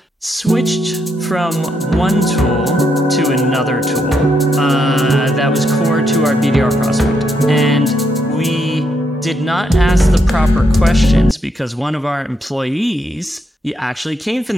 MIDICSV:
0, 0, Header, 1, 8, 480
1, 0, Start_track
1, 0, Key_signature, 3, "minor"
1, 0, Tempo, 576923
1, 406, Time_signature, 4, 2, 24, 8
1, 9409, End_track
2, 0, Start_track
2, 0, Title_t, "Synth texture"
2, 0, Program_c, 0, 99
2, 393, Note_on_c, 0, 71, 78
2, 394, Note_on_c, 0, 59, 78
2, 7120, Note_off_c, 0, 59, 0
2, 7120, Note_off_c, 0, 71, 0
2, 8086, Note_on_c, 0, 61, 79
2, 8087, Note_on_c, 0, 73, 80
2, 9409, Note_off_c, 0, 61, 0
2, 9409, Note_off_c, 0, 73, 0
2, 9409, End_track
3, 0, Start_track
3, 0, Title_t, "Synth drone"
3, 0, Program_c, 1, 95
3, 412, Note_on_c, 1, 54, 75
3, 665, Note_on_c, 1, 61, 71
3, 747, Note_on_c, 1, 64, 69
3, 757, Note_on_c, 1, 69, 86
3, 2323, Note_on_c, 1, 50, 65
3, 2329, Note_off_c, 1, 54, 0
3, 2488, Note_on_c, 1, 66, 87
3, 2583, Note_on_c, 1, 57, 66
3, 2614, Note_on_c, 1, 73, 84
3, 3099, Note_off_c, 1, 69, 0
3, 3100, Note_off_c, 1, 61, 0
3, 3101, Note_off_c, 1, 64, 0
3, 4244, Note_off_c, 1, 50, 0
3, 4245, Note_on_c, 1, 45, 81
3, 4864, Note_off_c, 1, 66, 0
3, 4894, Note_on_c, 1, 68, 74
3, 6159, Note_off_c, 1, 73, 0
3, 6161, Note_off_c, 1, 68, 0
3, 6164, Note_off_c, 1, 57, 0
3, 6165, Note_off_c, 1, 45, 0
3, 8082, Note_on_c, 1, 54, 77
3, 8332, Note_on_c, 1, 61, 91
3, 8755, Note_on_c, 1, 76, 70
3, 9409, Note_off_c, 1, 54, 0
3, 9409, Note_off_c, 1, 61, 0
3, 9409, Note_off_c, 1, 76, 0
3, 9409, End_track
4, 0, Start_track
4, 0, Title_t, "Kalimba"
4, 0, Program_c, 2, 108
4, 8220, Note_on_c, 2, 54, 69
4, 8319, Note_off_c, 2, 54, 0
4, 8563, Note_on_c, 2, 57, 96
4, 8695, Note_off_c, 2, 57, 0
4, 8800, Note_on_c, 2, 56, 69
4, 9033, Note_off_c, 2, 56, 0
4, 9041, Note_on_c, 2, 57, 84
4, 9167, Note_off_c, 2, 57, 0
4, 9180, Note_on_c, 2, 61, 68
4, 9408, Note_off_c, 2, 61, 0
4, 9409, End_track
5, 0, Start_track
5, 0, Title_t, "Synth keys"
5, 0, Program_c, 3, 88
5, 383, Note_on_c, 3, 52, 77
5, 399, Note_on_c, 3, 57, 76
5, 416, Note_on_c, 3, 66, 89
5, 573, Control_c, 3, 64, 127
5, 1570, Note_off_c, 3, 52, 0
5, 1578, Note_off_c, 3, 57, 0
5, 1586, Note_off_c, 3, 66, 0
5, 1594, Note_on_c, 3, 52, 89
5, 1602, Note_on_c, 3, 57, 83
5, 1611, Note_on_c, 3, 66, 93
5, 1768, Note_off_c, 3, 52, 0
5, 1772, Note_off_c, 3, 57, 0
5, 1776, Note_off_c, 3, 66, 0
5, 2308, Note_on_c, 3, 50, 84
5, 2323, Note_on_c, 3, 61, 77
5, 2339, Control_c, 3, 64, 0
5, 2340, Note_on_c, 3, 66, 91
5, 2492, Control_c, 3, 64, 127
5, 3492, Note_off_c, 3, 50, 0
5, 3500, Note_off_c, 3, 61, 0
5, 3508, Note_off_c, 3, 66, 0
5, 3514, Note_on_c, 3, 50, 92
5, 3522, Note_on_c, 3, 61, 82
5, 3531, Note_on_c, 3, 66, 104
5, 3688, Note_off_c, 3, 50, 0
5, 3692, Note_off_c, 3, 61, 0
5, 3697, Note_off_c, 3, 66, 0
5, 4231, Note_on_c, 3, 49, 89
5, 4247, Note_on_c, 3, 57, 81
5, 4258, Control_c, 3, 64, 0
5, 4265, Note_on_c, 3, 68, 96
5, 4426, Control_c, 3, 64, 127
5, 5414, Note_off_c, 3, 49, 0
5, 5422, Note_off_c, 3, 57, 0
5, 5431, Note_off_c, 3, 68, 0
5, 5439, Note_on_c, 3, 49, 95
5, 5447, Note_on_c, 3, 57, 85
5, 5455, Note_on_c, 3, 68, 95
5, 5611, Note_off_c, 3, 49, 0
5, 5615, Note_off_c, 3, 57, 0
5, 5619, Note_off_c, 3, 68, 0
5, 6147, Note_on_c, 3, 50, 82
5, 6163, Note_on_c, 3, 59, 80
5, 6177, Control_c, 3, 64, 0
5, 6181, Note_on_c, 3, 69, 95
5, 6328, Control_c, 3, 64, 127
5, 7332, Note_off_c, 3, 50, 0
5, 7340, Note_off_c, 3, 59, 0
5, 7349, Note_off_c, 3, 69, 0
5, 8068, Note_on_c, 3, 52, 90
5, 8097, Control_c, 3, 64, 0
5, 8101, Note_on_c, 3, 66, 98
5, 8226, Control_c, 3, 64, 127
5, 9253, Note_off_c, 3, 52, 0
5, 9269, Note_off_c, 3, 66, 0
5, 9276, Note_on_c, 3, 52, 99
5, 9283, Note_on_c, 3, 57, 80
5, 9293, Note_on_c, 3, 66, 106
5, 9409, Note_off_c, 3, 52, 0
5, 9409, Note_off_c, 3, 57, 0
5, 9409, Note_off_c, 3, 66, 0
5, 9409, End_track
6, 0, Start_track
6, 0, Title_t, "Analog synth bass"
6, 0, Program_c, 4, 38
6, 8084, Note_on_c, 4, 30, 87
6, 8747, Note_off_c, 4, 30, 0
6, 8803, Note_on_c, 4, 30, 99
6, 9409, Note_off_c, 4, 30, 0
6, 9409, End_track
7, 0, Start_track
7, 0, Title_t, "Frame drum"
7, 1602, Note_on_c, 9, 64, 74
7, 1685, Note_off_c, 9, 64, 0
7, 1980, Note_on_c, 9, 64, 78
7, 2064, Note_off_c, 9, 64, 0
7, 3422, Note_on_c, 9, 64, 83
7, 3506, Note_off_c, 9, 64, 0
7, 5444, Note_on_c, 9, 64, 78
7, 5527, Note_off_c, 9, 64, 0
7, 5819, Note_on_c, 9, 64, 89
7, 5902, Note_off_c, 9, 64, 0
7, 8319, Note_on_c, 9, 64, 90
7, 8402, Note_off_c, 9, 64, 0
7, 9409, End_track
8, 0, Start_track
8, 0, Title_t, "Drums"
8, 406, Note_on_c, 9, 69, 45
8, 489, Note_off_c, 9, 69, 0
8, 544, Note_on_c, 9, 69, 27
8, 628, Note_off_c, 9, 69, 0
8, 783, Note_on_c, 9, 69, 55
8, 866, Note_off_c, 9, 69, 0
8, 884, Note_on_c, 9, 69, 47
8, 968, Note_off_c, 9, 69, 0
8, 1023, Note_on_c, 9, 69, 29
8, 1106, Note_off_c, 9, 69, 0
8, 1261, Note_on_c, 9, 69, 56
8, 1344, Note_off_c, 9, 69, 0
8, 1363, Note_on_c, 9, 69, 47
8, 1447, Note_off_c, 9, 69, 0
8, 1502, Note_on_c, 9, 69, 29
8, 1585, Note_off_c, 9, 69, 0
8, 1740, Note_on_c, 9, 69, 53
8, 1823, Note_off_c, 9, 69, 0
8, 1845, Note_on_c, 9, 69, 46
8, 1928, Note_off_c, 9, 69, 0
8, 1980, Note_on_c, 9, 69, 29
8, 2063, Note_off_c, 9, 69, 0
8, 2218, Note_on_c, 9, 69, 63
8, 2302, Note_off_c, 9, 69, 0
8, 2323, Note_on_c, 9, 69, 45
8, 2406, Note_off_c, 9, 69, 0
8, 2463, Note_on_c, 9, 69, 29
8, 2546, Note_off_c, 9, 69, 0
8, 2702, Note_on_c, 9, 69, 60
8, 2785, Note_off_c, 9, 69, 0
8, 2808, Note_on_c, 9, 69, 53
8, 2891, Note_off_c, 9, 69, 0
8, 2948, Note_on_c, 9, 69, 31
8, 3031, Note_off_c, 9, 69, 0
8, 3185, Note_on_c, 9, 69, 63
8, 3269, Note_off_c, 9, 69, 0
8, 3290, Note_on_c, 9, 69, 49
8, 3373, Note_off_c, 9, 69, 0
8, 3426, Note_on_c, 9, 69, 30
8, 3509, Note_off_c, 9, 69, 0
8, 3665, Note_on_c, 9, 69, 60
8, 3748, Note_off_c, 9, 69, 0
8, 3768, Note_on_c, 9, 69, 51
8, 3851, Note_off_c, 9, 69, 0
8, 3906, Note_on_c, 9, 69, 29
8, 3990, Note_off_c, 9, 69, 0
8, 4143, Note_on_c, 9, 69, 64
8, 4226, Note_off_c, 9, 69, 0
8, 4245, Note_on_c, 9, 69, 48
8, 4328, Note_off_c, 9, 69, 0
8, 4386, Note_on_c, 9, 69, 30
8, 4469, Note_off_c, 9, 69, 0
8, 4623, Note_on_c, 9, 69, 61
8, 4706, Note_off_c, 9, 69, 0
8, 4725, Note_on_c, 9, 69, 55
8, 4808, Note_off_c, 9, 69, 0
8, 4864, Note_on_c, 9, 69, 32
8, 4947, Note_off_c, 9, 69, 0
8, 5100, Note_on_c, 9, 69, 58
8, 5183, Note_off_c, 9, 69, 0
8, 5205, Note_on_c, 9, 69, 49
8, 5288, Note_off_c, 9, 69, 0
8, 5342, Note_on_c, 9, 69, 32
8, 5425, Note_off_c, 9, 69, 0
8, 5582, Note_on_c, 9, 69, 62
8, 5666, Note_off_c, 9, 69, 0
8, 5684, Note_on_c, 9, 69, 52
8, 5767, Note_off_c, 9, 69, 0
8, 5824, Note_on_c, 9, 69, 32
8, 5907, Note_off_c, 9, 69, 0
8, 6062, Note_on_c, 9, 69, 67
8, 6145, Note_off_c, 9, 69, 0
8, 6165, Note_on_c, 9, 69, 50
8, 6248, Note_off_c, 9, 69, 0
8, 6301, Note_on_c, 9, 69, 31
8, 6385, Note_off_c, 9, 69, 0
8, 6544, Note_on_c, 9, 69, 64
8, 6627, Note_off_c, 9, 69, 0
8, 6647, Note_on_c, 9, 69, 54
8, 6730, Note_off_c, 9, 69, 0
8, 6784, Note_on_c, 9, 69, 33
8, 6867, Note_off_c, 9, 69, 0
8, 7026, Note_on_c, 9, 69, 64
8, 7109, Note_off_c, 9, 69, 0
8, 8083, Note_on_c, 9, 36, 108
8, 8085, Note_on_c, 9, 42, 37
8, 8090, Note_on_c, 9, 69, 45
8, 8166, Note_off_c, 9, 36, 0
8, 8168, Note_off_c, 9, 42, 0
8, 8173, Note_off_c, 9, 69, 0
8, 8227, Note_on_c, 9, 69, 31
8, 8311, Note_off_c, 9, 69, 0
8, 8459, Note_on_c, 9, 36, 100
8, 8462, Note_on_c, 9, 42, 50
8, 8467, Note_on_c, 9, 69, 59
8, 8543, Note_off_c, 9, 36, 0
8, 8546, Note_off_c, 9, 42, 0
8, 8550, Note_off_c, 9, 69, 0
8, 8564, Note_on_c, 9, 26, 77
8, 8564, Note_on_c, 9, 42, 45
8, 8569, Note_on_c, 9, 69, 52
8, 8647, Note_off_c, 9, 26, 0
8, 8647, Note_off_c, 9, 42, 0
8, 8652, Note_off_c, 9, 69, 0
8, 8704, Note_on_c, 9, 69, 31
8, 8787, Note_off_c, 9, 69, 0
8, 8802, Note_on_c, 9, 36, 54
8, 8886, Note_off_c, 9, 36, 0
8, 8939, Note_on_c, 9, 42, 56
8, 8940, Note_on_c, 9, 36, 106
8, 8943, Note_on_c, 9, 69, 62
8, 9022, Note_off_c, 9, 42, 0
8, 9023, Note_off_c, 9, 36, 0
8, 9027, Note_off_c, 9, 69, 0
8, 9040, Note_on_c, 9, 42, 40
8, 9045, Note_on_c, 9, 69, 50
8, 9123, Note_off_c, 9, 42, 0
8, 9128, Note_off_c, 9, 69, 0
8, 9187, Note_on_c, 9, 69, 30
8, 9270, Note_off_c, 9, 69, 0
8, 9409, End_track
0, 0, End_of_file